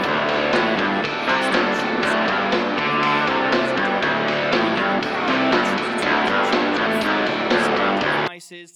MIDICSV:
0, 0, Header, 1, 5, 480
1, 0, Start_track
1, 0, Tempo, 498753
1, 39, Time_signature, 4, 2, 24, 8
1, 7965, End_track
2, 0, Start_track
2, 0, Title_t, "Tonewheel organ"
2, 0, Program_c, 0, 16
2, 9, Note_on_c, 0, 62, 71
2, 12, Note_on_c, 0, 66, 72
2, 21, Note_on_c, 0, 69, 70
2, 3823, Note_off_c, 0, 62, 0
2, 3826, Note_off_c, 0, 66, 0
2, 3829, Note_off_c, 0, 69, 0
2, 3862, Note_on_c, 0, 66, 71
2, 3873, Note_on_c, 0, 62, 68
2, 3880, Note_on_c, 0, 57, 74
2, 7671, Note_off_c, 0, 66, 0
2, 7675, Note_off_c, 0, 62, 0
2, 7679, Note_off_c, 0, 57, 0
2, 7716, Note_on_c, 0, 54, 71
2, 7727, Note_on_c, 0, 57, 75
2, 7731, Note_on_c, 0, 62, 74
2, 7734, Note_on_c, 0, 66, 71
2, 7965, Note_off_c, 0, 54, 0
2, 7965, Note_off_c, 0, 57, 0
2, 7965, Note_off_c, 0, 62, 0
2, 7965, Note_off_c, 0, 66, 0
2, 7965, End_track
3, 0, Start_track
3, 0, Title_t, "Overdriven electric guitar"
3, 0, Program_c, 1, 29
3, 62, Note_on_c, 1, 38, 107
3, 517, Note_off_c, 1, 38, 0
3, 521, Note_on_c, 1, 45, 92
3, 734, Note_off_c, 1, 45, 0
3, 737, Note_on_c, 1, 43, 94
3, 982, Note_off_c, 1, 43, 0
3, 987, Note_on_c, 1, 38, 77
3, 1186, Note_off_c, 1, 38, 0
3, 1225, Note_on_c, 1, 48, 107
3, 1455, Note_off_c, 1, 48, 0
3, 1459, Note_on_c, 1, 43, 103
3, 1693, Note_off_c, 1, 43, 0
3, 1697, Note_on_c, 1, 38, 70
3, 1900, Note_off_c, 1, 38, 0
3, 1951, Note_on_c, 1, 38, 107
3, 2188, Note_off_c, 1, 38, 0
3, 2194, Note_on_c, 1, 43, 102
3, 2669, Note_off_c, 1, 43, 0
3, 2673, Note_on_c, 1, 50, 88
3, 3148, Note_off_c, 1, 50, 0
3, 3154, Note_on_c, 1, 48, 96
3, 3621, Note_off_c, 1, 48, 0
3, 3624, Note_on_c, 1, 43, 85
3, 3859, Note_off_c, 1, 43, 0
3, 3863, Note_on_c, 1, 38, 103
3, 4342, Note_off_c, 1, 38, 0
3, 4360, Note_on_c, 1, 45, 104
3, 4589, Note_off_c, 1, 45, 0
3, 4593, Note_on_c, 1, 43, 97
3, 4817, Note_off_c, 1, 43, 0
3, 4821, Note_on_c, 1, 38, 61
3, 5020, Note_off_c, 1, 38, 0
3, 5087, Note_on_c, 1, 48, 90
3, 5314, Note_off_c, 1, 48, 0
3, 5332, Note_on_c, 1, 43, 98
3, 5556, Note_off_c, 1, 43, 0
3, 5577, Note_on_c, 1, 38, 64
3, 5758, Note_off_c, 1, 38, 0
3, 5825, Note_on_c, 1, 38, 112
3, 6043, Note_off_c, 1, 38, 0
3, 6060, Note_on_c, 1, 43, 100
3, 6520, Note_off_c, 1, 43, 0
3, 6524, Note_on_c, 1, 45, 94
3, 6752, Note_off_c, 1, 45, 0
3, 6770, Note_on_c, 1, 44, 97
3, 6995, Note_off_c, 1, 44, 0
3, 7016, Note_on_c, 1, 38, 75
3, 7198, Note_off_c, 1, 38, 0
3, 7251, Note_on_c, 1, 38, 107
3, 7476, Note_off_c, 1, 38, 0
3, 7484, Note_on_c, 1, 43, 96
3, 7713, Note_off_c, 1, 43, 0
3, 7724, Note_on_c, 1, 38, 113
3, 7965, Note_off_c, 1, 38, 0
3, 7965, End_track
4, 0, Start_track
4, 0, Title_t, "Fingered electric bass"
4, 0, Program_c, 2, 33
4, 42, Note_on_c, 2, 26, 89
4, 487, Note_off_c, 2, 26, 0
4, 503, Note_on_c, 2, 33, 89
4, 734, Note_off_c, 2, 33, 0
4, 766, Note_on_c, 2, 31, 94
4, 987, Note_off_c, 2, 31, 0
4, 1000, Note_on_c, 2, 26, 75
4, 1223, Note_off_c, 2, 26, 0
4, 1244, Note_on_c, 2, 36, 104
4, 1465, Note_off_c, 2, 36, 0
4, 1474, Note_on_c, 2, 31, 92
4, 1700, Note_off_c, 2, 31, 0
4, 1706, Note_on_c, 2, 26, 76
4, 1936, Note_off_c, 2, 26, 0
4, 1963, Note_on_c, 2, 26, 89
4, 2184, Note_off_c, 2, 26, 0
4, 2201, Note_on_c, 2, 31, 100
4, 2646, Note_off_c, 2, 31, 0
4, 2674, Note_on_c, 2, 38, 83
4, 3122, Note_off_c, 2, 38, 0
4, 3148, Note_on_c, 2, 36, 102
4, 3599, Note_off_c, 2, 36, 0
4, 3637, Note_on_c, 2, 31, 88
4, 3860, Note_off_c, 2, 31, 0
4, 3868, Note_on_c, 2, 26, 86
4, 4318, Note_off_c, 2, 26, 0
4, 4343, Note_on_c, 2, 33, 82
4, 4572, Note_off_c, 2, 33, 0
4, 4594, Note_on_c, 2, 31, 88
4, 4818, Note_off_c, 2, 31, 0
4, 4838, Note_on_c, 2, 26, 73
4, 5060, Note_off_c, 2, 26, 0
4, 5086, Note_on_c, 2, 36, 102
4, 5299, Note_off_c, 2, 36, 0
4, 5305, Note_on_c, 2, 31, 102
4, 5533, Note_off_c, 2, 31, 0
4, 5577, Note_on_c, 2, 26, 75
4, 5790, Note_off_c, 2, 26, 0
4, 5798, Note_on_c, 2, 26, 86
4, 6020, Note_off_c, 2, 26, 0
4, 6037, Note_on_c, 2, 31, 88
4, 6483, Note_off_c, 2, 31, 0
4, 6510, Note_on_c, 2, 33, 92
4, 6736, Note_off_c, 2, 33, 0
4, 6755, Note_on_c, 2, 32, 96
4, 6978, Note_off_c, 2, 32, 0
4, 7007, Note_on_c, 2, 26, 90
4, 7220, Note_off_c, 2, 26, 0
4, 7226, Note_on_c, 2, 26, 106
4, 7454, Note_off_c, 2, 26, 0
4, 7474, Note_on_c, 2, 31, 92
4, 7698, Note_off_c, 2, 31, 0
4, 7712, Note_on_c, 2, 26, 94
4, 7965, Note_off_c, 2, 26, 0
4, 7965, End_track
5, 0, Start_track
5, 0, Title_t, "Drums"
5, 33, Note_on_c, 9, 51, 84
5, 39, Note_on_c, 9, 36, 97
5, 129, Note_off_c, 9, 51, 0
5, 135, Note_off_c, 9, 36, 0
5, 274, Note_on_c, 9, 51, 66
5, 370, Note_off_c, 9, 51, 0
5, 508, Note_on_c, 9, 51, 83
5, 515, Note_on_c, 9, 38, 115
5, 604, Note_off_c, 9, 51, 0
5, 611, Note_off_c, 9, 38, 0
5, 756, Note_on_c, 9, 51, 70
5, 760, Note_on_c, 9, 36, 102
5, 852, Note_off_c, 9, 51, 0
5, 856, Note_off_c, 9, 36, 0
5, 1000, Note_on_c, 9, 36, 93
5, 1008, Note_on_c, 9, 51, 98
5, 1096, Note_off_c, 9, 36, 0
5, 1104, Note_off_c, 9, 51, 0
5, 1243, Note_on_c, 9, 51, 68
5, 1339, Note_off_c, 9, 51, 0
5, 1480, Note_on_c, 9, 51, 101
5, 1487, Note_on_c, 9, 38, 119
5, 1576, Note_off_c, 9, 51, 0
5, 1583, Note_off_c, 9, 38, 0
5, 1726, Note_on_c, 9, 51, 72
5, 1822, Note_off_c, 9, 51, 0
5, 1952, Note_on_c, 9, 51, 89
5, 1956, Note_on_c, 9, 36, 109
5, 2048, Note_off_c, 9, 51, 0
5, 2052, Note_off_c, 9, 36, 0
5, 2194, Note_on_c, 9, 36, 110
5, 2198, Note_on_c, 9, 51, 75
5, 2291, Note_off_c, 9, 36, 0
5, 2294, Note_off_c, 9, 51, 0
5, 2426, Note_on_c, 9, 51, 90
5, 2433, Note_on_c, 9, 38, 107
5, 2522, Note_off_c, 9, 51, 0
5, 2529, Note_off_c, 9, 38, 0
5, 2676, Note_on_c, 9, 36, 94
5, 2680, Note_on_c, 9, 51, 67
5, 2772, Note_off_c, 9, 36, 0
5, 2776, Note_off_c, 9, 51, 0
5, 2914, Note_on_c, 9, 51, 92
5, 3010, Note_off_c, 9, 51, 0
5, 3151, Note_on_c, 9, 36, 94
5, 3153, Note_on_c, 9, 51, 65
5, 3248, Note_off_c, 9, 36, 0
5, 3249, Note_off_c, 9, 51, 0
5, 3389, Note_on_c, 9, 51, 90
5, 3396, Note_on_c, 9, 38, 112
5, 3486, Note_off_c, 9, 51, 0
5, 3492, Note_off_c, 9, 38, 0
5, 3630, Note_on_c, 9, 51, 63
5, 3633, Note_on_c, 9, 36, 108
5, 3727, Note_off_c, 9, 51, 0
5, 3729, Note_off_c, 9, 36, 0
5, 3873, Note_on_c, 9, 51, 85
5, 3874, Note_on_c, 9, 36, 95
5, 3969, Note_off_c, 9, 51, 0
5, 3970, Note_off_c, 9, 36, 0
5, 4120, Note_on_c, 9, 51, 66
5, 4217, Note_off_c, 9, 51, 0
5, 4354, Note_on_c, 9, 51, 85
5, 4361, Note_on_c, 9, 38, 116
5, 4450, Note_off_c, 9, 51, 0
5, 4457, Note_off_c, 9, 38, 0
5, 4593, Note_on_c, 9, 36, 91
5, 4596, Note_on_c, 9, 51, 61
5, 4690, Note_off_c, 9, 36, 0
5, 4692, Note_off_c, 9, 51, 0
5, 4837, Note_on_c, 9, 36, 85
5, 4837, Note_on_c, 9, 51, 97
5, 4933, Note_off_c, 9, 36, 0
5, 4933, Note_off_c, 9, 51, 0
5, 5078, Note_on_c, 9, 51, 65
5, 5174, Note_off_c, 9, 51, 0
5, 5314, Note_on_c, 9, 51, 94
5, 5321, Note_on_c, 9, 38, 117
5, 5410, Note_off_c, 9, 51, 0
5, 5417, Note_off_c, 9, 38, 0
5, 5559, Note_on_c, 9, 51, 79
5, 5655, Note_off_c, 9, 51, 0
5, 5797, Note_on_c, 9, 36, 100
5, 5800, Note_on_c, 9, 51, 98
5, 5893, Note_off_c, 9, 36, 0
5, 5896, Note_off_c, 9, 51, 0
5, 6036, Note_on_c, 9, 36, 95
5, 6041, Note_on_c, 9, 51, 70
5, 6133, Note_off_c, 9, 36, 0
5, 6137, Note_off_c, 9, 51, 0
5, 6278, Note_on_c, 9, 51, 97
5, 6284, Note_on_c, 9, 38, 104
5, 6374, Note_off_c, 9, 51, 0
5, 6381, Note_off_c, 9, 38, 0
5, 6508, Note_on_c, 9, 51, 63
5, 6514, Note_on_c, 9, 36, 86
5, 6605, Note_off_c, 9, 51, 0
5, 6611, Note_off_c, 9, 36, 0
5, 6748, Note_on_c, 9, 51, 90
5, 6755, Note_on_c, 9, 36, 99
5, 6844, Note_off_c, 9, 51, 0
5, 6851, Note_off_c, 9, 36, 0
5, 6991, Note_on_c, 9, 51, 64
5, 7087, Note_off_c, 9, 51, 0
5, 7220, Note_on_c, 9, 51, 86
5, 7227, Note_on_c, 9, 38, 113
5, 7316, Note_off_c, 9, 51, 0
5, 7323, Note_off_c, 9, 38, 0
5, 7473, Note_on_c, 9, 36, 99
5, 7476, Note_on_c, 9, 51, 73
5, 7569, Note_off_c, 9, 36, 0
5, 7572, Note_off_c, 9, 51, 0
5, 7708, Note_on_c, 9, 51, 88
5, 7712, Note_on_c, 9, 36, 104
5, 7804, Note_off_c, 9, 51, 0
5, 7808, Note_off_c, 9, 36, 0
5, 7965, End_track
0, 0, End_of_file